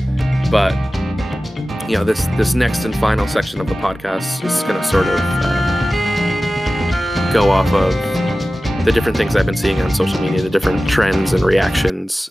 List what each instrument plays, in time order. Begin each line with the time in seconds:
Already playing: fingered electric bass C2
0.07 tine electric piano F3 A#3 D4
0.19 clean electric guitar C3 A#3 D#4 G4, fingered electric bass C3, kick, closed hi-hat, high conga, shekere
0.32 fingered electric bass C2, clean electric guitar D#4 G4, snare, claves
0.44 tine electric piano F3 A#3 D4, clean electric guitar F3, closed hi-hat, high conga, shekere
0.58 closed hi-hat
0.69 fingered electric bass C2, clean electric guitar D#3 A#3 D#4 G4, closed hi-hat, low conga, claves, shekere
0.84 closed hi-hat
0.94 fingered electric bass F2, tine electric piano F3 A#3 D4, clean electric guitar G3 G#3 C4 D4 G4, kick, closed hi-hat, high conga, shekere
1.18 clean electric guitar G#3 C4 D4 G4, kick, snare, closed hi-hat, claves, shekere
1.32 clean electric guitar D#3, high conga
1.43 tine electric piano F3 A#3 F4, closed hi-hat, high conga, shekere
1.57 clean electric guitar D3, closed hi-hat, high conga, claves
1.69 clean electric guitar G#3 C4 D4 G4, closed hi-hat, low conga, shekere
1.81 clean electric guitar D3, tine electric piano F3 A#3 D4, closed hi-hat
1.93 fingered electric bass F2, closed hi-hat, high conga, claves, shekere
2.07 clean electric guitar C4 D4 G4, closed hi-hat
2.18 fingered electric bass F2, clean electric guitar C3 G#3 C4 D4 G4, kick, closed hi-hat, high conga, shekere
2.32 fingered electric bass C2, tine electric piano F3 A#3 F4, clean electric guitar C4 D4 G4, closed hi-hat, claves
2.42 clean electric guitar F3, closed hi-hat, high conga, shekere
2.67 clean electric guitar D3 G#3 C4 D4 G4, tine electric piano F3 A#3 D4, fingered electric bass F3, closed hi-hat, low conga, claves, shekere
2.82 muted fingered electric bass stroke, snare, closed hi-hat
2.92 fingered electric bass C2, clean electric guitar G3 A#3 G4, muted clean electric guitar stroke, kick, closed hi-hat, shekere
3.06 closed hi-hat
3.18 tine electric piano F3 A#3 D4, clean electric guitar A#3 D#4 G4, kick, snare, closed hi-hat, claves, shekere
3.31 clean electric guitar D#3, closed hi-hat, high conga
3.42 closed hi-hat, high conga, shekere
3.56 clean electric guitar D3, tine electric piano F3 A#3 D4, closed hi-hat, high conga, claves
3.67 clean electric guitar A#3 D#4 G4, kick, closed hi-hat, low conga, shekere
3.81 clean electric guitar D3, closed hi-hat
4.06 tine electric piano F3 A#3 D4, clean electric guitar D#4 G4
4.17 clean electric guitar C3 A#3 D#4 G4, tine electric piano A#5
4.42 baritone saxophone D#3, tenor saxophone D#3 D#4, clean electric guitar F3, tine electric piano F3 A#3 C4 F5, snare
4.57 snare
4.67 clean electric guitar D#3 A#3 D#4 G4, snare
4.81 snare
4.91 fingered electric bass F2, clean electric guitar D3 G#3 C4 D4 G4, baritone saxophone F3, tenor saxophone F3 F4, kick, closed hi-hat, shekere
5.05 muted fingered electric bass stroke, shekere
5.17 fingered electric bass F2, clean electric guitar G#3 C4 D4 G4, snare, closed hi-hat, high conga, claves, shekere
5.30 fingered electric bass C2, clean electric guitar C3, tine electric piano F3 A#3 D4, closed hi-hat, shekere
5.42 clean electric guitar D3, baritone saxophone F3, tenor saxophone F3 F4, kick, closed hi-hat, shekere
5.55 closed hi-hat, high conga, claves, shekere
5.67 fingered electric bass F2, clean electric guitar G#3 C4 D4 G4, open hi-hat, low conga, shekere
5.80 fingered electric bass G#2, clean electric guitar C3 C4 D4 G4, kick, snare, high conga, shekere
5.90 baritone saxophone G#3, tenor saxophone G#3 G#4, kick, closed hi-hat, claves, shekere
6.05 clean electric guitar G#3 C4 D4 G4, closed hi-hat, shekere
6.16 fingered electric bass F3, tine electric piano F3 A#3 D4, clean electric guitar G#3 D4 G4, snare, closed hi-hat, high conga, shekere
6.30 clean electric guitar F3, high conga, claves, shekere
6.41 baritone saxophone G#3, tenor saxophone G#3 G#4, closed hi-hat, high conga, shekere
6.55 snare, high conga, shekere
6.65 clean electric guitar D3 G#3 C4 D4 G4, tine electric piano F3 A#3 F4, kick, closed hi-hat, low conga, claves, shekere
6.79 fingered electric bass F2, snare, shekere
6.90 baritone saxophone F3, tenor saxophone F3 F4, muted clean electric guitar stroke, kick, closed hi-hat, shekere
7.04 muted fingered electric bass stroke, shekere
7.15 fingered electric bass F2, clean electric guitar G#3 C4 D4 G4, snare, closed hi-hat, high conga, claves, shekere
7.29 fingered electric bass C2, tine electric piano F3 A#3 D4, muted clean electric guitar stroke, shekere
7.40 clean electric guitar D3, tenor saxophone D3 D4, baritone saxophone D3, kick, closed hi-hat, shekere
7.55 claves, shekere
7.64 fingered electric bass F2, tenor saxophone C3 C4, baritone saxophone C3, tine electric piano F3 A#3 D4, clean electric guitar G#3 C4 D4 G4, open hi-hat, low conga, shekere
7.79 fingered electric bass G#2, clean electric guitar C3, kick, snare, closed hi-hat, high conga, shekere
7.90 tine electric piano A#3 D4, kick, snare, closed hi-hat, claves, shekere
8.04 tine electric piano F3 A#3 D4, muted clean electric guitar stroke, snare, shekere
8.14 fingered electric bass F3, clean electric guitar G#3 C4 D4 G4, snare, closed hi-hat, high conga, shekere
8.28 clean electric guitar F3, tine electric piano F3 A#3 D4, high conga, claves, shekere
8.40 closed hi-hat, high conga, shekere
8.53 closed hi-hat, high conga, shekere
8.64 clean electric guitar D3 G#3 C4 D4 G4, tine electric piano F3 A#3 D4, kick, closed hi-hat, low conga, claves, shekere
8.78 fingered electric bass F2, snare, shekere
8.89 fingered electric bass D#2, clean electric guitar D3 A#3 D4 G4, muted clean electric guitar stroke, kick, snare, closed hi-hat, shekere
9.03 muted fingered electric bass stroke, shekere
9.14 fingered electric bass D#2, clean electric guitar F3 A#3 D4 G4, snare, closed hi-hat, high conga, claves, shekere
9.26 fingered electric bass A#1, clean electric guitar C3, tine electric piano F3 A#3 D4, snare, closed hi-hat, shekere
9.37 clean electric guitar D3, kick, closed hi-hat, shekere
9.53 closed hi-hat, claves, shekere
9.63 fingered electric bass D#2, clean electric guitar F3 A#3 D4 G4, snare, open hi-hat, low conga, shekere
9.77 fingered electric bass G2, clean electric guitar C3 A#3 D4 G4, kick, snare, closed hi-hat, high conga, shekere
9.89 kick, closed hi-hat, claves, shekere
10.02 clean electric guitar G3 A#3 D4 G4, closed hi-hat, shekere
10.12 fingered electric bass D#3, tine electric piano F3 A#3 D4, clean electric guitar F3 A#3 D4 G4, closed hi-hat, high conga, shekere
10.26 clean electric guitar F3, snare, claves, shekere
10.37 closed hi-hat, high conga, shekere
10.52 shekere
10.63 clean electric guitar D3 F3 A#3 D4 G4, tine electric piano F3 A#3 D4, kick, closed hi-hat, low conga, claves, shekere
10.77 fingered electric bass D#2, snare, shekere
10.87 clean electric guitar D3, kick, closed hi-hat, shekere
11.01 muted fingered electric bass stroke, high conga, low conga, shekere
11.12 fingered electric bass D#2, clean electric guitar F3 A#3 D4 G4, snare, closed hi-hat, high conga, claves, shekere
11.25 fingered electric bass A#1, clean electric guitar C3, tine electric piano F3 A#3 D4, snare, shekere
11.37 clean electric guitar D3, kick, closed hi-hat, shekere
11.51 claves, shekere
11.61 fingered electric bass D#2, clean electric guitar F3 A#3 D4 G4, tine electric piano F3 A#3 D4, open hi-hat, low conga, shekere
11.75 fingered electric bass G2, clean electric guitar C3 A#3 D4 G4, kick, snare, closed hi-hat, high conga, shekere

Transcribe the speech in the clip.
But, you know, this, this next and final section of the podcast is going to sort of uh, go off of the different things I've been seeing on social media, the different trends and reactions.